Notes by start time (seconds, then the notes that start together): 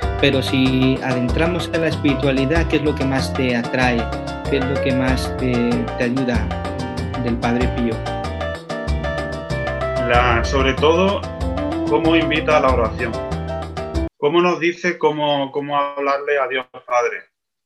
0.01 G1 D3 F3 B3 D4 G4 B4 F5, pandeiro, tamborim, maracas, surdo
0.19 pandeiro, tamborim, maracas
0.32 G2 D4 G4 B4 F5, pandeiro
0.46 G4 B4 F5, pandeiro, tamborim, maracas
0.65 C2 C3 G3 B3 E4 G4 B4 C5 E5, pandeiro, tamborim, maracas, surdo
0.81 B4 C5 E5, pandeiro, tamborim, maracas
0.96 G3 B3 E4, muted cavaquinho stroke, pandeiro
1.10 G3 B3 E4 B4 C5 E5, pandeiro, tamborim, maracas
1.28 G2 G4 B4 C5 E5, pandeiro, maracas, surdo
1.44 B4 C5 E5, pandeiro, tamborim, maracas
1.59 G3 B3 E4, pandeiro, tamborim
1.73 B4 C5 E5, pandeiro, maracas
1.92 G2 C3 G4 B4 C5 E5, pandeiro, maracas, surdo
2.08 C2 G3 B3 E4 B4 C5 E5, pandeiro, tamborim, maracas
2.22 G3 B3 E4, muted cavaquinho stroke, pandeiro, tamborim
2.37 B4 C5 E5, pandeiro, maracas
2.54 C2 G2 G3 B3 E4 G4 B4 C5 E5, pandeiro, tamborim, maracas, surdo
2.72 pandeiro, tamborim, maracas
2.86 E2 G4 B4 C5 E5, pandeiro
3.00 C#4 D#4 A4 B4 C5 E5, pandeiro, tamborim, maracas
3.18 F2 F3 D#4 A4 C#5 F5, pandeiro, tamborim, maracas, surdo
3.35 A4 C#5 F5, pandeiro, tamborim, maracas
3.49 muted cavaquinho stroke, pandeiro, maracas
3.63 C#4 D#4 A4 C#5 F5, pandeiro, tamborim, maracas
3.81 C#2 F3 D#4 A4 C#5 F5, pandeiro, maracas, surdo
3.98 A4 C#5 F5, pandeiro, tamborim, maracas
4.12 C#4 D#4 A4, pandeiro, tamborim, maracas
4.27 A4 C#5 F5, pandeiro, maracas
4.45 C#2 F3 D#4 A4 B4 C#5 F5, pandeiro, maracas, surdo
4.61 F2 A4 C#5 F5, pandeiro, tamborim, maracas
4.75 C#4 D#4 A4 C#5, muted cavaquinho stroke, pandeiro, tamborim, maracas
4.90 A4 C#5 F5, pandeiro, maracas
5.08 F2 F3 C#4 D#4 A4 C#5 F5, pandeiro, tamborim, maracas, surdo
5.25 pandeiro, tamborim, maracas
5.38 B1 D#4 A4 C#5 F5, pandeiro
5.54 A4 C#5 F5, pandeiro, tamborim, maracas
5.71 A#1 A#2 G3 C4 D4 A#4 D5 G5, pandeiro, tamborim, maracas, surdo
5.88 A#4 D5 G5, pandeiro, tamborim, maracas
6.02 G3 C4 D4, muted cavaquinho stroke, pandeiro
6.17 G3 C4 D4 A#4 D5 G5, pandeiro, tamborim, maracas
6.34 F2 F3 D4 A#4 D5 G5, pandeiro, maracas, surdo
6.51 A#4 D5 G5, pandeiro, tamborim, maracas
6.65 G3 C4 D4, pandeiro, tamborim
6.80 A#4 D5 G5, pandeiro, maracas
6.97 F2 A#2 D4 A#4 D5 G5, pandeiro, maracas, surdo
7.13 A#1 A#4 D5 G5, pandeiro, tamborim, maracas
7.28 G3 C4 D4, muted cavaquinho stroke, pandeiro, tamborim, surdo
7.42 A#4 D5 G5, pandeiro, maracas
7.60 A#1 F3 G3 C4 D4 A#4 D5 G5, pandeiro, tamborim, maracas, surdo
7.78 pandeiro, tamborim, maracas
7.91 A#1 D4 A#4 D5 G5, pandeiro
8.06 A#3 D4 G4 A#4 D5 G5, pandeiro, tamborim, maracas
8.24 E2 E3 G4 A#4 D5 E5, pandeiro, tamborim, maracas, surdo
8.40 A#4 D5 E5, pandeiro, tamborim, maracas
8.55 muted cavaquinho stroke, pandeiro
8.69 A#3 D4 G4 A#4 D5 E5, pandeiro, tamborim, maracas
8.87 D2 E3 G4 A#4 D5 E5, pandeiro, maracas, surdo
9.04 A#4 D5 E5, pandeiro, tamborim, maracas
9.18 A#3 D4 G4, pandeiro, tamborim, maracas
9.32 A#4 D5 E5, pandeiro, maracas
9.50 C2 C3 A#3 E4 G4 A#4 C5 D5 E5, pandeiro, maracas, surdo
9.67 C2 A#4 C5 E5, pandeiro, tamborim, maracas
9.81 A#3 E4 G4 E5, muted cavaquinho stroke, pandeiro, tamborim
9.96 A#4 C5 E5, pandeiro, tamborim, maracas
10.13 C2 G2 A#3 E4 G4 A#4 C5 D5 E5, pandeiro, maracas, surdo
10.19 tamborim
10.30 surdo, pandeiro, maracas
10.40 surdo
10.44 E2 E4 A#4 C5 E5, pandeiro, maracas
10.50 surdo
10.59 A#4 C5 E5, pandeiro, maracas, surdo
10.72 surdo
10.77 F2 E3 A3 C4 F4 A4 C5 E5, pandeiro, tamborim, maracas, surdo
10.94 A4 C5 E5, pandeiro, maracas
11.08 muted cavaquinho stroke, pandeiro, tamborim, maracas
11.23 E3 A3 C4 A4 C5 E5, pandeiro, tamborim, maracas, surdo
11.40 F2 C3 C4 F4 A4 C5 E5, pandeiro, maracas, surdo
11.56 E3 A3 C4 D4 A4 C5 E5, pandeiro, tamborim, maracas
11.70 E4 F4 A4 C5 E5, pandeiro, tamborim, surdo
11.85 E3 A3 C4 A4 C5 E5, pandeiro, maracas, surdo
12.03 C2 F2 E3 A3 C4 F4 A4 C5 E5, pandeiro, tamborim, maracas, surdo
12.19 A4 C5 E5, pandeiro, tamborim, maracas
12.34 C4, muted cavaquinho stroke, pandeiro, tamborim, maracas, surdo
12.49 E3 A3 C4 A4 C5 E5, pandeiro, maracas
12.67 F2 C3, pandeiro, tamborim, maracas, surdo
12.84 E3 A3 C4, pandeiro, maracas
12.98 F4 A4 C5 E5, pandeiro
13.13 A#3 D4 G4 A4 C5 E5, pandeiro, maracas, surdo
13.30 E2 E3 D4 A#4 E5 G5, pandeiro, tamborim, maracas, surdo
13.48 A#4 E5 G5, pandeiro, maracas
13.62 muted cavaquinho stroke, pandeiro, tamborim
13.77 A#3 D4 G4 A#4 E5 G5, pandeiro, tamborim, maracas, surdo
13.94 E2 E3 D4 E4 A#4 E5 G5, pandeiro, maracas, surdo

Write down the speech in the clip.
Pero si adentramos en la espiritualidad, ¿qué es lo que más te atrae? ¿Qué es lo que más te, ayuda mm, del Padre Pío? La, sobre todo, cómo invita a la oración. Cómo nos dice cómo, cómo hablarle a Dios Padre